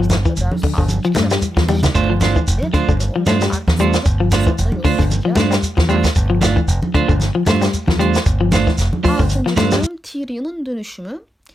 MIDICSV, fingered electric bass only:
0, 0, Header, 1, 3, 480
1, 0, Start_track
1, 0, Tempo, 525855
1, 1780, Time_signature, 4, 2, 24, 8
1, 9006, End_track
2, 0, Start_track
2, 0, Title_t, "Fingered electric bass"
2, 0, Program_c, 0, 33
2, 0, Note_on_c, 0, 31, 83
2, 224, Note_off_c, 0, 31, 0
2, 338, Note_on_c, 0, 29, 79
2, 440, Note_off_c, 0, 29, 0
2, 712, Note_on_c, 0, 31, 85
2, 895, Note_off_c, 0, 31, 0
2, 1057, Note_on_c, 0, 43, 79
2, 1241, Note_off_c, 0, 43, 0
2, 1433, Note_on_c, 0, 40, 75
2, 1697, Note_off_c, 0, 40, 0
2, 1780, Note_on_c, 0, 31, 84
2, 2145, Note_off_c, 0, 31, 0
2, 2257, Note_on_c, 0, 29, 72
2, 2360, Note_off_c, 0, 29, 0
2, 2633, Note_on_c, 0, 31, 79
2, 2816, Note_off_c, 0, 31, 0
2, 2984, Note_on_c, 0, 43, 86
2, 3165, Note_off_c, 0, 43, 0
2, 3358, Note_on_c, 0, 40, 78
2, 3620, Note_off_c, 0, 40, 0
2, 3705, Note_on_c, 0, 31, 86
2, 4068, Note_off_c, 0, 31, 0
2, 4184, Note_on_c, 0, 29, 79
2, 4284, Note_off_c, 0, 29, 0
2, 4558, Note_on_c, 0, 31, 83
2, 4739, Note_off_c, 0, 31, 0
2, 4899, Note_on_c, 0, 43, 85
2, 5082, Note_off_c, 0, 43, 0
2, 5274, Note_on_c, 0, 40, 83
2, 5538, Note_off_c, 0, 40, 0
2, 5623, Note_on_c, 0, 31, 83
2, 5987, Note_off_c, 0, 31, 0
2, 6095, Note_on_c, 0, 29, 87
2, 6199, Note_off_c, 0, 29, 0
2, 6473, Note_on_c, 0, 31, 91
2, 6656, Note_off_c, 0, 31, 0
2, 6817, Note_on_c, 0, 43, 87
2, 7001, Note_off_c, 0, 43, 0
2, 7192, Note_on_c, 0, 40, 83
2, 7456, Note_off_c, 0, 40, 0
2, 7540, Note_on_c, 0, 31, 93
2, 7905, Note_off_c, 0, 31, 0
2, 8014, Note_on_c, 0, 29, 85
2, 8118, Note_off_c, 0, 29, 0
2, 8393, Note_on_c, 0, 31, 88
2, 8575, Note_off_c, 0, 31, 0
2, 8736, Note_on_c, 0, 43, 91
2, 8920, Note_off_c, 0, 43, 0
2, 9006, End_track
3, 0, Start_track
3, 0, Title_t, "Muted fingered electric bass strokes"
3, 578, Note_on_c, 9, 29, 31
3, 670, Note_off_c, 9, 29, 0
3, 2500, Note_on_c, 9, 29, 30
3, 2591, Note_off_c, 9, 29, 0
3, 4426, Note_on_c, 9, 29, 33
3, 4517, Note_off_c, 9, 29, 0
3, 6340, Note_on_c, 9, 29, 30
3, 6431, Note_off_c, 9, 29, 0
3, 8257, Note_on_c, 9, 29, 33
3, 8348, Note_off_c, 9, 29, 0
3, 9006, End_track
0, 0, End_of_file